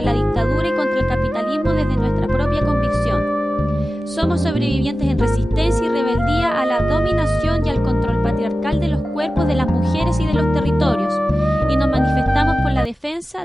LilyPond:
<<
  \new Staff \with { instrumentName = "Flugelhorn" } { \time 4/4 \key aes \lydian \tempo 4 = 93 aes'8 c''4. ees''8 c''8 bes'8 c''16 d''16~ | d''2. r4 | bes'8 bes'4 f''8 ees''4.~ ees''16 bes'16~ | bes'4.~ bes'16 r2 r16 |
bes'8 bes'16 d''8. ees''4 g''8 g''8. ees''16 | }
  \new Staff \with { instrumentName = "Tine electric piano" } { \time 4/4 \key aes \lydian << { r1 | r1 | r1 | r4. d''8 f''16 g''16 aes''8 bes''16 bes''16 c'''8 |
r1 | } \\ { <aes ees' f' c''>8. <aes ees' f' c''>4. r16 <aes ees' f' c''>4. | <aes d' g' c''>8. <aes d' g' c''>4. r16 <aes des' d' g' c''>4. | <bes f' aes' c''>8. <bes f' aes' bes'>4. r16 <bes f' aes' ees''>4. | <aes d' g' c''>8. <aes d' g' des'' d''>4. r16 <g aes d' c''>4. |
<g ees' f' d''>8. <g ees' f' f''>4~ <g ees' f' f''>16 <c' ees' bes' d''>8 <c' ees' bes' ees''>4. | } >> }
  \new Staff \with { instrumentName = "Fingered electric bass" } { \clef bass \time 4/4 \key aes \lydian aes,,8 aes,,8 r8 f,,8 r8 g,,8 aes,,8 f,,8 | bes,,8 bes,,8 r8 d,8 r8 f,8 bes,16 d,16 r16 ees,16 | aes,,8 aes,,8 r8 f,,8 r8 g,,8 aes,,8 f,,8 | bes,,8 bes,,8 r8 d,8 r8 ees,8 f,8 bes,,8 |
ees,8 ees,8 r8 d,8 c,8 d,8 g,,8 c,8 | }
>>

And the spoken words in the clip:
la dictadura y contra el capitalismo desde nuestra propia convicción. Somos sobrevivientes en resistencia y rebeldía a la dominación y al control patriarcal de los cuerpos de las mujeres y de los territorios, y nos manifestamos por la defensa